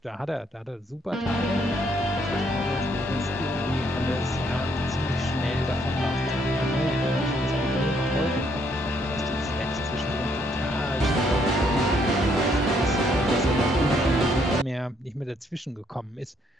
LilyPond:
<<
  \new Staff \with { instrumentName = "Lead electric guitar" } { \time 4/4 \key g \dorian \tempo 4 = 197 r2. r8 <bes bes'>8~ | <bes bes'>8 <bes bes'>8 <bes bes'>8 <f' f''>4. <e' e''>8 <g' g''>8~ | <g' g''>4 r2. | r1 |
r2. r8 <g' g''>8~ | <g' g''>8 <e' e''>4 <d' d''>8 <e' e''>8 <e' e''>8 <c' c''>8 <d' d''>8 | <e' e''>8. <d' d''>8. <c' c''>2 r8 | r1 |
r1 | <g' g''>8 <a' a''>4 <bes' bes''>4. <g' g''>8 <f' f''>8 | <e' e''>8 <d' d''>4 <f' f''>8 <g' g''>4. <a' a''>8~ | <a' a''>8 <a' a''>8 <f' f''>8 <f' f''>8 <e' e''>8 <f' f''>4 <d' d''>8 | }
  \new Staff \with { instrumentName = "Distorted electric guitar" } { \clef bass \time 4/4 \key g \dorian r1 | <g, d g bes d'>8 <g, d g bes d'>8 <g, d g bes d'>8 <g, d g bes d'>8 <g, d g bes d'>8 <g, d g bes d'>8 <g, d g bes d'>8 <g, d g bes d'>8 | <g, d g bes d'>8 <g, d g bes d'>8 <g, d g bes d'>8 <g, d g bes d'>8 <g, d g bes d'>8 <g, d g bes d'>8 <g, d g bes d'>8 <g, d g bes d'>8 | <f, c f a c'>8 <f, c f a c'>8 <f, c f a c'>8 <f, c f a c'>8 <f, c f a c'>8 <f, c f a c'>8 <f, c f a c'>8 <f, c f a c'>8 |
<f, c f a c'>8 <f, c f a c'>8 <f, c f a c'>8 <f, c f a c'>8 <f, c f a c'>8 <f, c f a c'>8 <f, c f a c'>8 <f, c f a c'>8 | <c g c' e'>8 <c g c' e'>8 <c g c' e'>8 <c g c' e'>8 <c g c' e'>8 <c g c' e'>8 <c g c' e'>8 <c g c' e'>8 | <c g c' e'>8 <c g c' e'>8 <c g c' e'>8 <c g c' e'>8 <c g c' e'>8 <c g c' e'>8 <c g c' e'>8 <d f a d'>8 | <d f a d'>8 <d f a d'>8 <d f a d'>8 <d f a d'>8 <d f a d'>8 <d f a d'>8 <d f a d'>8 <d f a d'>8 |
<d f a d'>8 <d f a d'>8 <d f a d'>8 <d f a d'>8 <d f a d'>8 <d f a d'>8 <d f a d'>8 <d f a d'>8 | <g, d g bes d'>8 <g, d g bes d'>8 <g, d g bes d'>8 <g, d g bes d'>8 <g, d g bes d'>8 <g, d g bes d'>8 <g, d g bes d'>8 <g, d g bes d'>8 | <g, d g bes d'>8 <g, d g bes d'>8 <g, d g bes d'>8 <g, d g bes d'>8 <g, d g bes d'>8 <g, d g bes d'>8 <g, d g bes d'>8 <g, d g bes d'>8 | <f a c' f'>8 <f a c' f'>8 <f a c' f'>8 <f a c' f'>8 <f a c' f'>8 <f a c' f'>8 <f a c' f'>8 <f a c' f'>8 | }
  \new Staff \with { instrumentName = "Overdriven electric guitar" } { \clef bass \time 4/4 \key g \dorian r1 | r1 | r1 | r1 |
r1 | r1 | r1 | r1 |
r1 | <g, d g>8 <g, d g>8 <g, d g>8 <g, d g>8 <g, d g>8 <g, d g>8 <g, d g>8 <g, d g>8 | <g, d g>8 <g, d g>8 <g, d g>8 <g, d g>8 <g, d g>8 <g, d g>8 <g, d g>8 <g, d g>8 | <f, c f>8 <f, c f>8 <f, c f>8 <f, c f>8 <f, c f>8 <f, c f>8 <f, c f>8 <f, c f>8 | }
  \new Staff \with { instrumentName = "Picked electric bass" } { \clef bass \time 4/4 \key g \dorian r1 | g,,8 g,,8 g,,8 g,,8 g,,8 g,,8 g,,8 g,,8 | g,,8 g,,8 g,,8 g,,8 g,,8 g,,8 g,,8 g,,8 | f,,8 f,,8 f,,8 f,,8 f,,8 f,,8 f,,8 f,,8 |
f,,8 f,,8 f,,8 f,,8 f,,8 f,,8 f,,8 f,,8 | c,8 c,8 c,8 c,8 c,8 c,8 c,8 c,8 | c,8 c,8 c,8 c,8 c,8 c,8 e,8 d,8 | d,8 d,8 d,8 d,8 d,8 d,8 d,8 d,8 |
d,8 d,8 d,8 d,8 d,8 d,8 d,8 d,8 | g,,8 g,,8 g,,8 g,,8 g,,8 g,,8 g,,8 g,,8 | g,,8 g,,8 g,,8 g,,8 g,,8 g,,8 g,,8 g,,8 | f,,8 f,,8 f,,8 f,,8 f,,8 f,,8 f,,8 f,,8 | }
  \new DrumStaff \with { instrumentName = "Drums" } \drummode { \time 4/4 r4 r4 r4 r4 | r4 r4 r4 r4 | r4 r4 r4 r4 | r4 r4 r4 r4 |
r4 r4 r4 r4 | r4 r4 r4 r4 | r4 r4 r4 r4 | r4 r4 r4 r4 |
r4 r4 r4 r4 | <hho bd>8 sn8 <hho bd>8 sn8 <hho bd>8 sn8 <hho bd>8 sn8 | <hho bd>8 sn8 <hho bd>8 sn8 <hho bd>8 sn8 <hho bd>8 sn8 | <hho bd>8 sn8 <hho bd>8 sn8 <hho bd>8 sn8 <hho bd>8 sn8 | }
>>